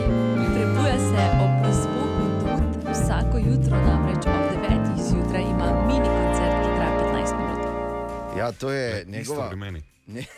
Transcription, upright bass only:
X:1
M:4/4
L:1/8
Q:"Swing" 1/4=142
K:Bbmix
V:1 name="Upright bass" clef=bass
B,,2 A,,2 G,,2 C,2 | F,,2 G,, z E,,2 B,,,2 | C,,2 D,,2 F,, z =A,, z | B,,,8- |
B,,,8 |]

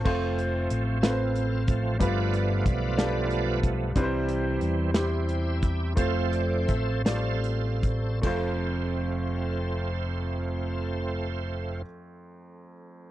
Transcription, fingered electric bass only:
X:1
M:6/8
L:1/8
Q:3/8=57
K:F
V:1 name="Fingered electric bass" clef=bass
F,,,2 A,,,4 | G,,,2 =B,,,4 | C,,2 E,,4 | F,,,2 A,,,4 |
F,,,6- | F,,,6 |]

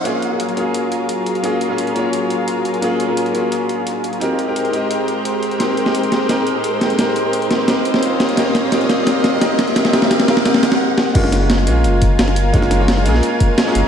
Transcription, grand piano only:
X:1
M:4/4
L:1/16
Q:1/4=173
K:Gblyd
V:1 name="Grand piano"
[B,DFA]3 [B,DFA]3 [B,DFA]8- [B,DFA]2 | [B,DFA]3 [B,DFA] z2 [B,DFd]8- [B,DFd]2 | [B,DFA]3 [B,DFA]3 [B,DFA]8- [B,DFA]2 | [CE=GB]3 [CEGB] z2 [CEGe]8- [CEGe]2 |
[CE=GB]3 [CEGB]3 [CEGB]2 [CEGB]3 [CEGB]3 [CEGB]2 | [CE=GB]3 [CEGB]3 [CEGB]2 [CEGB]3 [CEGB]3 [CEGB]2 | [CE=GB]3 [CEGB] [CEGB]3 [CEGB] [CEGB]3 [CEGB] [CEGB]3 [CEGB] | [CE=GB]2 [CEGB]2 [CEGB]2 [CEGB]2 [CEGB]2 [CEGB]2 z4 |
[A,B,DF]3 [A,B,DF]3 [A,B,DF]8- [A,B,DF]2 | [A,B,DF]3 [A,B,DF] z2 [A,B,DA]6- [A,B,DA] [A,B,DA]3 |]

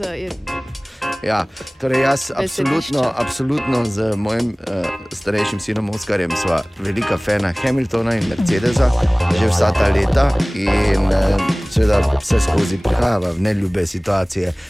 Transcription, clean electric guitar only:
X:1
M:4/4
L:1/16
Q:"Swing 16ths" 1/4=110
K:Bbdor
V:1 name="Clean electric guitar"
z3 [DFAc] z3 [DFAc] z6 [DFAc] z | z3 [DFAd] z3 [DFAc] z2 [DFAc]2 z4 | z3 [EGAc] z3 [EGAc] z6 [EGAc] z | z3 [EGAe] z3 [EGAc] z8 |
z3 [DFAc] z3 [DFAc] z6 [DFAc] z | z3 [DFAd] z3 [DFAc] z2 [DFAc]2 z4 |]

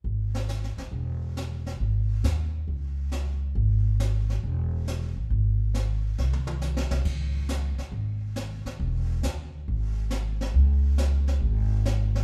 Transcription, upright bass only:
X:1
M:4/4
L:1/8
Q:"Swing" 1/4=137
K:C#m
V:1 name="Upright bass" clef=bass
G,,,3 F,,, E,,,4 | G,,,2 D,,2 C,,4 | G,,,4 E,,,3 A,,, | G,,,4 ^B,,,3 B,,, |
C,,3 z G,,,3 z | E,,,2 =D,,2 G,,,4 | C,,4 G,,,4 |]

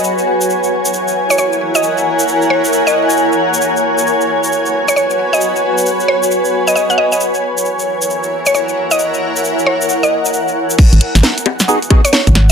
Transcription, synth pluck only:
X:1
M:4/4
L:1/16
Q:"Swing 16ths" 1/4=134
K:G#m
V:1 name="Synth pluck"
z8 z3 c c z2 d- | d z4 z c2 z d3 z4 | z8 z3 c c z2 d- | d z4 z c2 z3 d d f d d |
z8 z3 c c z2 d- | d z4 z c2 z d3 z4 | z8 z3 c c z3 |]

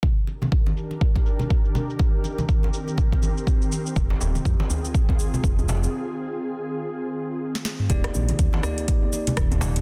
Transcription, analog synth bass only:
X:1
M:4/4
L:1/8
Q:"Swing 16ths" 1/4=122
K:Eb
V:1 name="Analog synth bass" clef=bass
z8 | z8 | F,,, E,,, F,, z3 F,,,2 | z8 |
E,,, B,,, E,, z3 E,,,2 |]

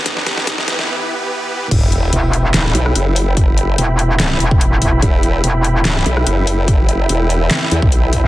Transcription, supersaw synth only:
X:1
M:4/4
L:1/8
Q:"Swing 16ths" 1/4=145
K:Em
V:1 name="Supersaw synth"
[E,B,GB]8 | [Eegb]8- | [Eegb]8- | [Eegb]8- |
[Eegb]8 |]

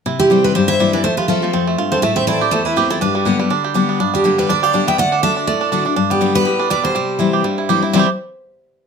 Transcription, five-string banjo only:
X:1
M:4/4
L:1/8
Q:"Swing" 1/4=244
K:C
V:1 name="Five-string banjo"
E C G, C G, E G, E, | A, F A, F, C A, F C | A, C E G A, E G E | D G, D, G, D G D B, |
D G, D, G, D G D B, | A, D D D A, D D D | D B, G, B, G, D G, D, | G,2 E G G, E G E |
[G,CEG] z6 z |]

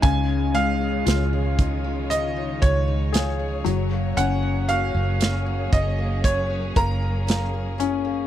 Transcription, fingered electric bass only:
X:1
M:4/4
L:1/16
Q:1/4=58
K:Gblyd
V:1 name="Fingered electric bass" clef=bass
D,,4 D,,6 D,,4 G,,,2 | G,,,3 G,,,3 G,,,4 G,,,6 |]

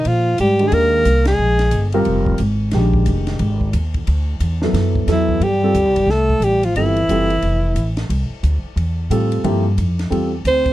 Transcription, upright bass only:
X:1
M:4/4
L:1/8
Q:"Swing" 1/4=179
K:Bbmix
V:1 name="Upright bass" clef=bass
B,,2 A,,2 E,,2 C,,2 | B,,,2 G,,,2 F,,,2 A,,,2 | B,,,2 F,,,2 A,,,2 E,,2 | D,,2 =E,,2 ^F,,2 E,,2 |
[K:Cmix] G,,2 (3D,, C,, G,,, C,,2 A,,,2 | G,,,2 ^F,,,2 =F,,,2 A,,,2 | C,, z D,, z E,,2 A,,2 | G,,2 F,,2 E,,2 D,,2 |]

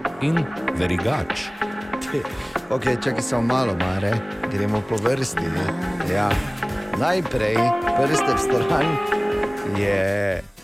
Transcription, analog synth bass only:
X:1
M:4/4
L:1/16
Q:"Swing 16ths" 1/4=96
K:Fm
V:1 name="Analog synth bass" clef=bass
F,,,3 C,,3 F,,,3 z F,,,3 F,,,3 | A,,,3 E,,3 A,,,3 z A,,,3 A,,,3 | A,,,3 E,,3 A,,,3 z A,,,3 E,,,3 | F,,,3 C,,3 F,,,3 z F,,,3 F,,,3 |]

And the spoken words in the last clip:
in verigač. Ok, čakaj samo malo, mare, gremo po vrsti. Ja. Najprej prste v stran je,